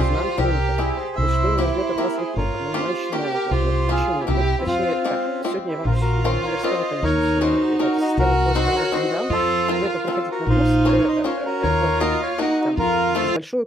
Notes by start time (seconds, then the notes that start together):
0.00 C2 G3 C4 F4 G4 C5
0.38 C2 G3 C4 E4 G4 A#4
0.77 G3 C4 E4 G4 G#4
0.97 G#4 C5
1.16 C2 E4 C5 E5
1.57 A#3 C4 E4 G4 C5
1.97 A#3 C4 E4 G4 A#4
2.17 G#4 C5
2.36 G1 F4 A#4 C#5
2.74 A#3 C#4 F4 G4 C5
3.12 A#3 C#4 F4 G4 A#4
3.34 G4 A#4
3.51 C2 F4 G4 C5
3.89 A#3 C4 F4 G4 G#4
4.20 E4 G4
4.25 C2 A#3 C4 E4 F4 G4
4.33 E4 G4
4.58 C4 E4
4.66 F2 C4 F4
5.05 G#3 C4 F4 G4
5.26 C#4
5.44 G#3 C4 F4 G4
5.68 E4 G4
5.85 A#1 F4 A#4
5.92 C5
6.01 F#4 A#4
6.24 C4 C#4 F4 A#4 C5
6.45 A#4 C#5
6.63 C4 C#4 F4 A#4 C5 D#5
7.02 D#2 D#4 A#4 C#5
7.41 C#4 D#4 F#4 A#4 C5
7.79 C#4 D#4 F#4 A#4
8.01 D#4 F#4
8.17 C2 F#4 A#4
8.55 C4 D#4 F#4 C5
8.59 C5
8.76 A#4 C#5
8.92 C4 D#4 F#4 C5 D#5
9.30 F2 F4 A4 C5
9.68 C4 F4 A4 C5
9.72 F4 A#4
10.08 C4 F4 A4 C5
10.31 F#4 A#4
10.46 A#1 D#4 F4 C5
10.85 C#4 F4 A#4 C5 C#5
10.93 C5
10.98 A#4 C#5
11.08 C5 D#5
11.17 D#4
11.24 C#4 F4 A#4 C5 C#5 F5
11.46 F#4 A#4
11.62 D#2 F4 A#4 C#5
12.00 A#3 D#4 F#4 A#4 D#5
12.22 C#5 F5
12.38 A#3 D#4 F#4 A#4 D#5 F#5
12.61 D#4 F#4
12.77 F2 F4 A#4
13.15 A3 C4 F4 A4 C5